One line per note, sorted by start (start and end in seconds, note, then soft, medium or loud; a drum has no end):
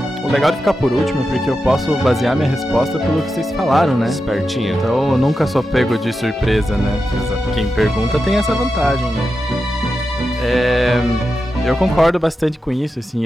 0.00 0.95 F#3 soft
0.00 0.95 D4 soft
0.00 0.30 F#5 medium
0.30 0.38 B2 medium
0.30 0.62 D4 medium
0.30 0.62 B4 medium
0.30 0.82 E5 medium
0.82 0.99 D5 medium
0.98 1.06 F#2 medium
0.98 6.08 A3 soft
0.98 1.30 C#4 medium
0.98 6.08 C#4 soft
0.98 1.30 A4 medium
0.98 1.67 A5 medium
1.32 1.41 F#2 soft
1.32 1.40 A3 soft
1.32 1.40 F#4 soft
1.66 1.75 F#2 soft
1.66 1.74 F#3 soft
1.66 1.74 C#4 soft
1.66 2.17 F#5 medium
2.00 2.08 F#2 medium
2.00 2.32 C#4 medium
2.00 2.32 A4 medium
2.18 2.35 G5 medium
2.34 2.43 F#2 soft
2.34 2.42 A3 soft
2.34 2.42 F#4 soft
2.34 3.01 F#5 medium
2.69 2.77 F#2 soft
2.69 2.77 F#3 soft
2.69 2.77 C#4 soft
3.02 3.11 F#2 medium
3.02 3.35 C#4 medium
3.02 3.35 A4 medium
3.02 3.54 E5 medium
3.54 3.71 D5 medium
3.70 3.79 F#2 soft
3.70 4.03 C#4 soft
3.70 4.03 A4 soft
3.70 6.09 C#5 medium
4.05 4.14 F#2 soft
4.05 4.13 A3 soft
4.05 4.13 F#4 soft
4.39 4.48 F#2 soft
4.39 4.47 F#3 soft
4.39 4.47 C#4 soft
4.73 4.82 F#2 medium
4.73 5.05 C#4 medium
4.73 5.05 A4 medium
5.07 5.16 F#2 soft
5.07 5.15 A3 soft
5.07 5.15 F#4 soft
5.41 5.50 F#2 soft
5.41 5.49 F#3 soft
5.41 5.49 C#4 soft
5.75 5.84 F#2 soft
5.75 6.07 C#4 soft
5.75 6.07 A4 medium
6.10 6.42 G4 soft
6.10 6.42 E5 medium
6.44 11.90 B1 medium
6.44 6.52 B1 soft
6.44 6.52 B2 soft
6.44 6.52 D4 soft
6.44 6.52 B4 soft
6.44 7.80 B4 medium
6.44 7.81 F#5 medium
6.44 impact soft
6.78 6.86 B1 soft
6.78 6.86 B2 soft
6.78 6.86 D4 soft
6.78 6.86 B4 soft
7.12 7.20 B1 soft
7.12 7.20 B2 soft
7.12 7.21 D4 soft
7.12 7.21 B4 soft
7.46 7.54 B1 soft
7.46 7.54 B2 soft
7.46 7.54 D4 soft
7.46 7.54 B4 soft
7.80 7.88 B1 soft
7.80 7.89 B2 soft
7.80 7.88 D4 soft
7.80 7.88 B4 soft
7.80 9.14 E5 medium
7.80 9.17 C#6 medium
8.14 8.22 B1 soft
8.14 8.23 B2 soft
8.14 8.22 D4 soft
8.14 8.22 B4 soft
8.48 8.56 B1 soft
8.48 8.57 B2 soft
8.48 8.56 D4 soft
8.48 8.56 B4 soft
8.82 8.90 B1 soft
8.82 8.90 B2 soft
8.82 8.90 D4 soft
8.82 8.90 B4 soft
9.16 9.24 B1 soft
9.16 9.25 B2 soft
9.16 9.24 D4 soft
9.16 9.24 B4 soft
9.16 10.53 D5 medium
9.16 10.53 B5 medium
9.50 9.58 B1 soft
9.50 9.59 B2 soft
9.50 9.58 D4 soft
9.50 9.59 B4 soft
9.84 9.93 B1 medium
9.84 9.92 B2 medium
9.84 9.93 D4 soft
9.84 9.93 B4 soft
10.19 10.27 B1 soft
10.19 10.27 B2 medium
10.19 10.27 D4 soft
10.19 10.27 B4 soft
10.52 10.61 B1 soft
10.52 10.60 B2 soft
10.52 10.60 D4 soft
10.52 11.55 F#4 medium
10.52 10.60 B4 soft
10.52 11.53 D5 medium
10.86 10.95 B1 soft
10.86 10.95 B2 soft
10.86 10.95 D4 soft
10.86 10.94 B4 soft
11.21 11.29 B1 medium
11.21 11.29 B2 medium
11.21 11.29 D4 soft
11.21 11.29 B4 soft
11.55 11.63 B1 soft
11.55 11.63 B2 soft
11.55 11.63 D4 soft
11.55 11.89 G4 medium
11.55 11.63 B4 soft
11.55 11.89 E5 medium
11.89 12.10 D1 medium
11.89 11.97 D2 medium
11.89 11.97 D3 soft
11.89 11.97 D4 soft
11.89 11.97 A4 soft
11.89 12.10 A4 medium
11.89 12.10 F5 medium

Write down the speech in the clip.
O legal de ficar por último é porque eu posso basear minha resposta pelo que vocês falaram, né? Espertinho. Então eu nunca sou pego de surpresa, né? Quem pergunta tem essa vantagem, né? É, eu concordo bastante com isso, assim.